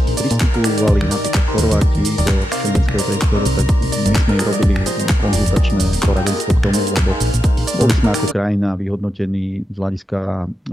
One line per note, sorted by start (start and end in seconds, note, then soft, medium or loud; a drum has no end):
0.00 0.27 A#3 medium
0.00 0.27 D#4 medium
0.00 0.27 G#4 medium
0.00 0.27 A#4 medium
0.00 6.51 A#4 medium
0.00 0.27 C5 loud
0.00 6.51 A#5 medium
0.07 0.14 A#1 medium
0.07 open hi-hat medium
0.17 0.33 D5 medium
0.17 open hi-hat loud
0.17 shaker medium
0.31 0.38 A#2 loud
0.31 0.42 A#3 medium
0.31 0.42 D#4 medium
0.31 0.42 G#4 medium
0.31 0.42 A#4 medium
0.31 0.42 C5 medium
0.31 closed hi-hat medium
0.31 shaker soft
0.40 kick loud
0.40 clap loud
0.40 closed hi-hat medium
0.40 shaker soft
0.54 0.61 A#4 medium
0.54 closed hi-hat soft
0.64 1.09 D#3 medium
0.64 1.09 D#4 medium
0.64 1.09 G4 medium
0.64 0.73 A#4 medium
0.64 1.09 A#4 medium
0.64 1.09 D5 loud
0.64 finger snap medium
0.64 open hi-hat loud
0.64 shaker medium
0.78 1.22 D5 medium
0.78 closed hi-hat medium
0.78 shaker soft
0.88 0.97 D#2 loud
0.88 kick loud
0.88 closed hi-hat medium
0.88 shaker soft
1.01 1.08 D#2 medium
1.01 finger snap medium
1.11 1.32 D#3 medium
1.11 1.32 D#4 medium
1.11 1.32 G4 medium
1.11 1.32 A#4 medium
1.11 1.32 D5 medium
1.11 open hi-hat loud
1.11 shaker medium
1.24 1.38 D5 medium
1.24 closed hi-hat medium
1.24 shaker soft
1.34 kick loud
1.34 clap loud
1.34 closed hi-hat medium
1.34 shaker soft
1.48 1.68 D#3 medium
1.48 1.68 D#4 medium
1.48 1.68 G4 medium
1.48 1.68 A#4 medium
1.48 1.68 C5 loud
1.58 1.67 D#2 medium
1.58 open hi-hat loud
1.58 shaker medium
1.71 1.78 D#2 medium
1.71 closed hi-hat medium
1.71 shaker soft
1.81 2.15 D#3 medium
1.81 2.15 D#4 medium
1.81 2.15 G4 medium
1.81 2.15 A#4 medium
1.81 2.15 D5 loud
1.81 kick loud
1.81 closed hi-hat medium
1.81 shaker soft
1.95 2.02 D#2 medium
1.95 closed hi-hat soft
2.05 open hi-hat loud
2.05 shaker medium
2.18 2.25 D#1 loud
2.18 2.29 D#3 medium
2.18 2.29 D#4 medium
2.18 2.29 G4 medium
2.18 2.29 A#4 medium
2.18 2.31 D5 medium
2.18 2.29 D5 medium
2.18 open hi-hat medium
2.18 shaker soft
2.28 kick loud
2.28 clap loud
2.28 closed hi-hat medium
2.28 shaker soft
2.42 closed hi-hat soft
2.52 2.96 C3 medium
2.52 2.96 D#4 medium
2.52 2.96 A#4 medium
2.52 2.96 C5 medium
2.52 2.96 D5 loud
2.52 2.80 F5 loud
2.52 finger snap medium
2.52 open hi-hat loud
2.52 shaker medium
2.65 closed hi-hat medium
2.65 shaker soft
2.75 2.84 C2 loud
2.75 kick loud
2.75 closed hi-hat medium
2.75 shaker soft
2.88 2.95 C2 medium
2.88 finger snap medium
2.98 3.19 C3 medium
2.98 3.19 D#4 medium
2.98 3.19 A#4 medium
2.98 3.19 C5 medium
2.98 3.19 D5 medium
2.98 open hi-hat loud
2.98 shaker medium
3.12 closed hi-hat medium
3.12 shaker soft
3.22 kick loud
3.22 clap loud
3.22 closed hi-hat medium
3.22 shaker soft
3.35 3.55 C3 loud
3.35 3.55 D#4 medium
3.35 3.55 A#4 medium
3.35 3.55 C5 medium
3.35 3.55 D5 loud
3.45 3.55 C2 medium
3.45 open hi-hat loud
3.45 shaker medium
3.59 3.66 C2 medium
3.59 closed hi-hat soft
3.59 shaker soft
3.69 4.02 C3 medium
3.69 4.02 D#4 medium
3.69 4.02 A#4 medium
3.69 4.02 C5 medium
3.69 4.02 D5 loud
3.69 kick loud
3.69 closed hi-hat medium
3.69 shaker soft
3.82 3.89 C2 medium
3.82 open hi-hat medium
3.92 4.08 D5 medium
3.92 open hi-hat loud
3.92 shaker medium
4.06 4.13 G1 loud
4.06 4.17 C3 medium
4.06 4.17 D#4 medium
4.06 4.17 A#4 medium
4.06 4.17 C5 medium
4.06 4.17 D5 medium
4.06 closed hi-hat medium
4.06 shaker soft
4.15 kick loud
4.15 clap loud
4.15 closed hi-hat medium
4.15 shaker soft
4.29 4.35 A#4 medium
4.29 closed hi-hat soft
4.39 4.84 F3 medium
4.39 4.84 F4 medium
4.39 4.84 G4 medium
4.39 4.84 G#4 medium
4.39 4.48 A#4 medium
4.39 4.84 D#5 medium
4.39 finger snap medium
4.39 open hi-hat loud
4.39 shaker medium
4.53 4.97 D5 medium
4.53 closed hi-hat medium
4.53 shaker soft
4.63 4.72 F1 loud
4.63 kick loud
4.63 closed hi-hat medium
4.63 shaker soft
4.76 4.83 F1 medium
4.76 finger snap medium
4.86 5.07 F3 medium
4.86 5.07 F4 medium
4.86 5.07 G4 medium
4.86 5.07 G#4 medium
4.86 4.95 C5 medium
4.86 5.07 D#5 medium
4.86 open hi-hat loud
4.86 shaker medium
5.00 5.06 C5 medium
5.00 closed hi-hat soft
5.00 shaker soft
5.09 kick loud
5.09 clap loud
5.09 closed hi-hat medium
5.09 shaker soft
5.23 5.43 F3 loud
5.23 5.43 F4 medium
5.23 5.43 G4 medium
5.23 5.43 G#4 medium
5.23 5.43 D5 loud
5.33 5.42 F1 medium
5.33 5.99 D5 medium
5.33 open hi-hat loud
5.33 shaker medium
5.46 5.53 F1 medium
5.46 closed hi-hat soft
5.46 shaker soft
5.56 5.90 F3 medium
5.56 5.90 F4 medium
5.56 5.90 G4 medium
5.56 5.90 G#4 medium
5.56 5.90 D#5 loud
5.56 kick loud
5.56 closed hi-hat medium
5.56 shaker soft
5.70 closed hi-hat soft
5.80 5.97 D#1 medium
5.80 open hi-hat loud
5.80 shaker medium
5.93 open hi-hat medium
5.93 shaker soft
6.03 6.13 C2 medium
6.03 6.13 F3 medium
6.03 6.13 F4 medium
6.03 6.13 G4 medium
6.03 6.13 G#4 medium
6.03 6.13 F5 loud
6.03 kick loud
6.03 clap loud
6.03 closed hi-hat medium
6.03 shaker soft
6.17 6.24 F3 medium
6.17 6.24 F4 medium
6.17 6.24 G4 medium
6.17 6.24 G#4 medium
6.17 6.24 G5 medium
6.17 closed hi-hat soft
6.27 6.41 A#3 medium
6.27 6.41 F4 medium
6.27 6.41 G4 medium
6.27 6.41 G#4 medium
6.27 6.41 D#5 medium
6.27 finger snap medium
6.27 open hi-hat loud
6.27 shaker medium
6.40 closed hi-hat soft
6.40 shaker soft
6.50 6.59 A#1 loud
6.50 8.32 F5 medium
6.50 8.32 F6 medium
6.50 kick loud
6.50 closed hi-hat medium
6.50 shaker soft
6.63 6.71 A#1 medium
6.63 finger snap medium
6.74 6.94 A#3 medium
6.74 6.94 D#4 medium
6.74 6.94 G#4 medium
6.74 6.94 A#4 medium
6.74 6.94 C5 medium
6.74 open hi-hat loud
6.74 shaker medium
6.87 closed hi-hat medium
6.87 shaker soft
6.97 kick loud
6.97 clap loud
6.97 closed hi-hat medium
6.97 shaker soft
7.10 7.30 A#3 loud
7.10 7.30 D#4 medium
7.10 7.30 G#4 medium
7.10 7.30 A#4 medium
7.10 7.30 C5 loud
7.20 7.30 A#1 medium
7.20 open hi-hat loud
7.20 shaker medium
7.34 7.41 A#1 medium
7.34 closed hi-hat medium
7.34 shaker soft
7.44 7.77 A#3 medium
7.44 7.77 D#4 medium
7.44 7.77 G#4 medium
7.44 7.77 A#4 medium
7.44 7.77 C5 loud
7.44 kick loud
7.44 closed hi-hat medium
7.44 shaker soft
7.57 7.64 A#1 medium
7.57 open hi-hat medium
7.67 7.83 D5 medium
7.67 open hi-hat loud
7.67 shaker medium
7.81 7.88 A#2 loud
7.81 7.92 A#3 medium
7.81 7.92 D#4 medium
7.81 7.92 G#4 medium
7.81 7.92 A#4 medium
7.81 7.92 C5 medium
7.81 closed hi-hat medium
7.81 shaker soft
7.90 kick loud
7.90 clap loud
7.90 closed hi-hat medium
7.90 shaker soft
8.04 8.11 A#4 medium
8.04 closed hi-hat soft
8.14 8.32 D#3 medium
8.14 8.32 D#4 medium
8.14 8.32 G4 medium
8.14 8.32 A#4 medium
8.14 8.23 A#4 medium
8.14 8.32 D5 loud
8.14 finger snap medium
8.14 open hi-hat loud
8.14 shaker medium
8.28 8.32 D5 medium
8.28 closed hi-hat medium
8.28 shaker soft